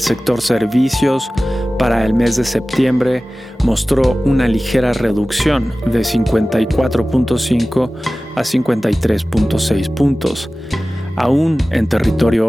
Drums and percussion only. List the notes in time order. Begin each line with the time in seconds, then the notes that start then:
0.04 cross-stick, closed hi-hat
0.93 kick, closed hi-hat
1.38 kick, closed hi-hat
2.26 closed hi-hat
2.70 cross-stick, closed hi-hat
3.60 kick, closed hi-hat
4.04 kick, closed hi-hat
4.93 closed hi-hat
5.37 cross-stick, closed hi-hat
6.26 kick, closed hi-hat
6.71 kick, closed hi-hat
7.60 closed hi-hat
8.04 cross-stick, closed hi-hat
8.93 kick, closed hi-hat
9.37 kick, closed hi-hat
10.26 closed hi-hat
10.71 cross-stick, closed hi-hat
11.59 kick, closed hi-hat
12.04 kick, closed hi-hat